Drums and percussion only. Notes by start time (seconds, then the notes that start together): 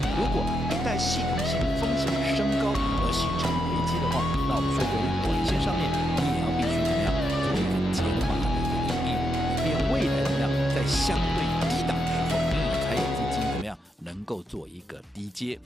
0.03 kick, ride
0.26 kick
0.47 ride
0.71 snare, ride
1.16 ride
1.39 ride
1.61 kick
1.83 ride
2.07 snare, ride
2.52 ride
2.75 kick, ride
2.98 kick
3.20 ride
3.44 snare, ride
3.88 ride
4.12 ride
4.34 kick
4.57 ride
4.80 snare, ride
5.25 kick, ride
5.49 kick, ride
5.94 ride
6.17 snare, ride
6.62 ride
6.85 ride
7.07 kick
7.29 ride
7.54 snare
7.98 mid tom
8.09 floor tom
8.21 kick, ride
8.43 kick
8.65 ride
8.89 snare, ride
9.34 ride
9.57 ride
9.80 kick
10.02 ride
10.25 snare, ride
10.70 ride
10.93 kick, ride
11.16 kick
11.38 ride
11.61 snare, ride
12.07 ride
12.29 ride
12.51 kick
12.74 ride
12.97 snare, ride
13.41 ride